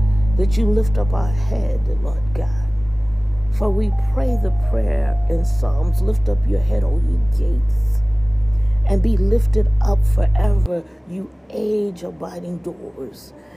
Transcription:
0.00 1.93 G#1 medium
0.00 1.95 G#2 medium
0.00 1.95 G#3 medium
0.00 1.94 C#4 medium
0.00 1.95 G#4 medium
0.00 1.94 C#5 medium
0.00 1.93 E5 medium
1.94 10.66 G#1 medium
1.94 10.66 G#2 medium

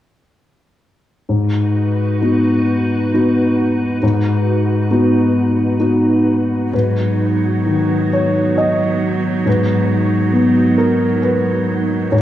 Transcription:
1.28 2.19 G#2 soft
1.28 6.69 D#4 soft
1.28 6.69 F#4 medium
1.28 6.69 B4 soft
2.21 3.09 B3 soft
2.21 3.09 D#4 soft
2.21 3.10 F#4 soft
3.14 3.98 B3 soft
3.14 3.99 D#4 soft
3.14 3.99 F#4 soft
4.03 4.87 G#2 soft
4.91 5.76 B3 soft
4.91 5.76 D#4 soft
4.91 5.76 F#4 soft
5.80 6.69 B3 soft
5.80 6.69 D#4 soft
5.80 6.70 F#4 soft
6.72 9.42 G#2 soft
6.72 12.13 F#3 soft
6.72 12.09 B3 medium
6.72 12.09 D#4 medium
6.72 12.08 F#4 medium
6.72 8.09 B4 soft
7.66 10.52 D#3 soft
8.13 8.55 C#5 soft
8.58 9.42 D#5 soft
9.46 12.08 G#2 soft
9.46 10.75 B4 soft
10.33 12.12 B3 soft
10.78 11.20 A#4 soft
11.22 12.08 B4 medium
12.12 12.21 G#2 soft
12.12 12.21 E3 soft
12.12 12.21 B3 soft
12.12 12.21 E4 soft
12.12 12.21 B4 medium
12.12 12.21 C#5 medium

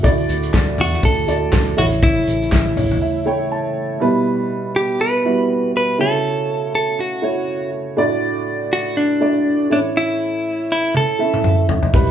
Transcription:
0.00 0.74 A2 medium
0.00 1.76 D3 medium
0.00 1.74 F#3 medium
0.00 0.88 A3 medium
0.00 3.97 A3 medium
0.00 1.76 F#4 medium
0.00 0.88 F#4 medium
0.00 open hi-hat medium
0.04 0.25 D2 loud
0.04 0.88 D5 loud
0.04 kick loud
0.04 hi-hat pedal medium
0.18 open hi-hat medium
0.29 0.49 D2 medium
0.29 hi-hat pedal medium
0.29 open hi-hat medium
0.43 hi-hat pedal medium
0.54 0.78 D2 loud
0.54 kick loud
0.54 snare loud
0.54 clap medium
0.54 hi-hat pedal medium
0.54 open hi-hat medium
0.78 0.99 E2 medium
0.78 1.05 F#4 loud
0.78 floor tom medium
0.78 hi-hat pedal medium
0.78 open hi-hat medium
0.92 snare soft
1.03 1.24 D2 loud
1.03 1.75 A4 loud
1.03 kick loud
1.03 hi-hat pedal medium
1.03 open hi-hat medium
1.27 1.48 D2 medium
1.27 1.75 A3 medium
1.27 1.78 F#4 medium
1.27 1.78 D5 medium
1.27 hi-hat pedal medium
1.27 open hi-hat medium
1.53 1.73 D2 loud
1.53 kick loud
1.53 snare loud
1.53 clap medium
1.53 hi-hat pedal medium
1.53 open hi-hat medium
1.67 open hi-hat soft
1.77 2.18 A1 loud
1.77 2.48 A2 medium
1.77 3.99 C#3 medium
1.77 2.48 E3 medium
1.77 3.99 E3 medium
1.77 2.61 A3 medium
1.77 2.62 E4 medium
1.77 3.99 E4 medium
1.77 1.85 F#4 medium
1.77 2.62 C#5 medium
1.77 floor tom medium
1.77 hi-hat pedal medium
1.77 open hi-hat medium
1.92 hi-hat pedal medium
2.02 3.48 E4 medium
2.02 kick loud
2.02 hi-hat pedal medium
2.02 open hi-hat medium
2.16 open hi-hat medium
2.27 2.48 A1 medium
2.27 hi-hat pedal medium
2.27 open hi-hat medium
2.42 hi-hat pedal medium
2.52 2.73 A1 loud
2.52 kick loud
2.52 snare loud
2.52 clap medium
2.52 hi-hat pedal medium
2.52 open hi-hat medium
2.77 2.97 A1 medium
2.77 3.00 C#5 medium
2.77 floor tom medium
2.77 hi-hat pedal medium
2.77 open hi-hat medium
2.91 floor tom medium
3.02 3.25 E5 medium
3.26 3.90 A3 medium
3.26 3.90 E4 medium
3.26 3.90 C#5 medium
3.26 3.50 G5 medium
3.52 3.98 A5 medium
4.00 4.71 B2 medium
4.00 4.85 G3 medium
4.00 4.85 B3 medium
4.00 4.85 E4 medium
4.00 4.85 B4 medium
4.76 5.01 G4 medium
5.01 5.71 B4 loud
5.24 5.88 G3 medium
5.24 5.89 B3 medium
5.24 5.89 E4 medium
5.24 5.89 F#4 medium
5.77 6.00 B4 loud
5.98 6.69 C#3 medium
5.98 6.83 A3 medium
5.98 6.83 E4 medium
5.98 6.84 F#4 medium
5.98 6.74 A4 loud
5.98 6.84 C#5 medium
6.75 7.00 A4 medium
7.00 7.70 F#4 medium
7.22 7.86 A3 medium
7.22 7.87 E4 medium
7.22 7.87 F#4 medium
7.22 7.87 C#5 medium
7.97 8.68 A2 medium
7.97 8.81 A3 medium
7.97 8.82 D4 medium
7.97 8.82 F#4 medium
7.97 8.82 D5 loud
8.73 8.95 F#4 medium
8.97 9.67 D4 medium
9.21 9.69 A3 medium
9.21 9.71 D4 medium
9.21 9.71 F#4 medium
9.21 9.71 D5 medium
9.70 10.41 A2 medium
9.70 10.41 E3 medium
9.70 10.55 A3 medium
9.70 10.55 C#4 medium
9.70 9.79 D4 medium
9.70 10.55 E4 medium
9.70 10.55 C#5 medium
9.97 10.71 E4 loud
10.72 10.96 E4 medium
10.95 11.66 A4 loud
10.95 high tom medium
11.19 11.83 A3 medium
11.19 11.83 C#4 medium
11.19 11.84 E4 medium
11.19 11.84 E5 medium
11.34 mid tom medium
11.44 mid tom medium
11.69 floor tom loud
11.83 floor tom medium
11.93 12.11 E1 loud
11.93 12.11 B2 medium
11.93 12.11 E3 medium
11.93 12.11 G3 medium
11.93 12.11 B3 medium
11.93 12.11 E4 medium
11.93 12.11 G4 medium
11.93 12.11 B4 loud
11.93 kick loud
11.93 open hi-hat medium
12.07 open hi-hat medium

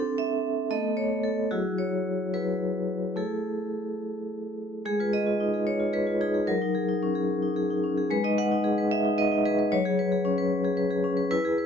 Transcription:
0.00 0.69 C4 medium
0.00 0.69 D4 medium
0.00 0.18 A4 medium
0.18 0.72 E5 medium
0.71 1.49 A3 medium
0.71 1.49 B3 medium
0.71 1.22 A4 medium
0.71 0.98 D#5 medium
0.97 1.24 C#5 medium
1.23 1.51 A4 medium
1.51 2.31 F#3 medium
1.51 2.31 E4 medium
1.51 1.79 F#4 medium
1.51 2.31 G#4 medium
1.78 2.33 C#5 medium
2.33 3.14 F#3 medium
2.33 3.15 E4 soft
2.33 3.15 G#4 soft
2.33 3.17 B4 medium
3.16 4.81 A3 medium
3.16 4.81 E4 soft
3.16 4.81 G#4 soft
3.16 4.01 A4 medium
4.85 6.44 G#3 medium
4.85 4.99 G#4 medium
5.00 5.21 F4 soft
5.00 5.13 B4 medium
5.13 5.35 G#4 medium
5.13 5.67 D#5 medium
5.27 5.48 F4 soft
5.40 5.62 D#4 soft
5.54 5.92 G#4 soft
5.67 5.94 C#5 medium
5.80 6.01 F4 soft
5.93 6.15 G#4 medium
5.93 6.21 B4 medium
6.07 6.29 F4 medium
6.21 6.43 D#4 medium
6.21 6.33 G#4 medium
6.34 6.48 G#4 medium
6.47 8.06 F#3 medium
6.47 7.83 A#4 medium
6.62 6.83 D#4 medium
6.75 6.96 G#4 medium
6.89 7.10 D#4 medium
7.03 7.24 C#4 medium
7.15 7.55 G#4 medium
7.42 7.64 D#4 soft
7.56 7.78 G#4 medium
7.71 7.92 D#4 medium
7.83 8.05 C#4 medium
7.97 8.11 G#4 medium
8.10 9.68 G#3 medium
8.10 8.24 B4 loud
8.24 8.45 D#4 medium
8.24 8.38 D#5 medium
8.38 8.59 B4 medium
8.38 8.91 F#5 loud
8.52 8.72 D#4 medium
8.64 8.85 G#4 medium
8.78 9.17 B4 medium
8.91 9.18 E5 loud
9.05 9.26 D#4 medium
9.18 9.40 B4 medium
9.18 9.45 D#5 medium
9.31 9.53 D#4 medium
9.45 9.67 G#4 medium
9.45 9.58 B4 loud
9.59 9.72 B4 medium
9.72 11.27 F#3 medium
9.72 11.04 C#5 loud
9.85 10.07 G#4 medium
9.99 10.20 B4 medium
10.12 10.33 G#4 medium
10.25 10.46 C#4 medium
10.38 10.76 B4 medium
10.65 10.86 G#4 medium
10.77 10.99 B4 medium
10.91 11.12 G#4 medium
11.04 11.26 C#4 medium
11.17 11.30 B4 medium
11.31 11.65 E4 loud
11.31 11.57 B4 loud
11.45 11.65 G#4 medium
11.58 11.65 B4 medium

